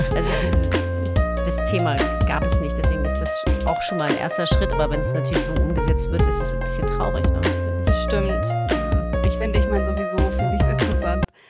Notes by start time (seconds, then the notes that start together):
0.11 F1 G#4, closed hi-hat
0.32 C5, closed hi-hat
0.42 F2
0.53 F2, kick
0.64 closed hi-hat
0.73 C5, snare, clap
1.05 closed hi-hat
1.16 A#1 D#5, kick, closed hi-hat
1.37 C#5, closed hi-hat
1.58 D#5
1.68 A#2
1.79 F5, closed hi-hat
1.95 A#1
1.99 D#5, snare, clap, closed hi-hat
2.21 A#1, kick, closed hi-hat
2.31 closed hi-hat
2.42 A#1 C#5
2.52 A#1, kick, closed hi-hat
2.84 C2 C5, kick, closed hi-hat
3.05 D#5
3.15 C#2, closed hi-hat
3.26 D#5, closed hi-hat
3.47 C2 C5, kick, snare, closed hi-hat
3.54 closed hi-hat
3.61 closed hi-hat
3.68 F5, closed hi-hat
3.89 D#5
3.99 closed hi-hat
4.09 C5, snare, clap
4.31 D#5
4.41 closed hi-hat
4.51 F1 C5, kick
4.73 A#4
4.93 C5
5.04 C3
5.14 C#5
5.30 F1
5.35 C5, snare, clap
5.56 C2, kick
5.77 F1 A#4
5.88 F1, kick
6.09 F2
6.19 F1 G#4, kick
6.40 C5
6.61 C5
6.82 F1 G#4
7.03 C5
7.14 F2
7.24 F2, kick
7.45 C5, snare, clap
7.87 A#1 D#5, kick
8.08 C#5
8.29 D#5
8.40 A#2
8.50 F5
8.66 A#1
8.70 D#5, snare, clap
8.92 A#1, kick
9.13 A#1 C#5
9.24 A#1, kick
9.55 C2 C5, kick
9.76 D#5
9.87 C#2
9.97 D#5
10.18 C2 C5, kick, snare
10.39 C3 F5
10.50 C2
10.60 C3 D#5, kick
10.80 D#2 C5, snare, clap
10.91 C2, kick
11.02 D#5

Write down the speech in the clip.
Also diese, das Thema gab es nicht. Deswegen ist das auch schon mal ein erster Schritt. Aber wenn es natürlich so umgesetzt wird, ist es ein bisschen traurig. Ne? Ich, das stimmt. Ich finde, ich meine, sowieso finde ich es interessant.